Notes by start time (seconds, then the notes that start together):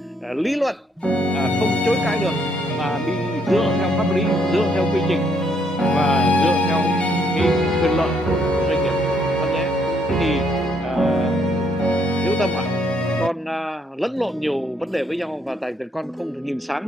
1.03 F#2 C#3 A#3 F#4 A#4 C#5 F#5
1.46 A#2
1.88 D#3
2.29 C#3 F5
2.70 B2 D#5
3.11 A#2
3.47 F#2 C#3 G#3 F4 G#4 C#5
3.90 F3
4.25 F#2 D#3 G#3 F4 G#4 B4 C#5
5.03 C#5
5.41 B4
5.79 F#2 C#3 A#3 F#4 A#4 C#5 G#5
6.22 F#3
6.63 F3
7.00 F#5
7.39 D#2 F#3 F#4 G#4 B4
7.44 D#3
7.85 F#4
8.26 C#2 F#3 F#4 A#4 C#5
8.30 C#3
10.09 C#2 G#3 F4 G#4 C#5
10.13 F3
10.96 F#2 D#3 A#3 C#4 A#4 C#5
11.40 C#3
11.80 F#2 A#3 C#4 A#4 C#5 F#5
12.64 B2 C#5 D#5
13.05 A#2